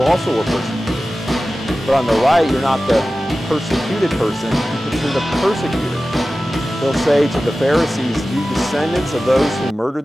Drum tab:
CC |--------|--------|--------|x-------|
HH |o-o-o-o-|o-o-o-o-|o-o-o-o-|--o-o-o-|
SD |--o---o-|--o---o-|--o---o-|--o---o-|
BD |o-o-o-o-|o-o-o-o-|o-o-o-o-|o-o-o-o-|

CC |--------|--------|
HH |o-o-o-o-|o-o-o-o-|
SD |--o---o-|--o---o-|
BD |o-o-o-o-|o-o-o-o-|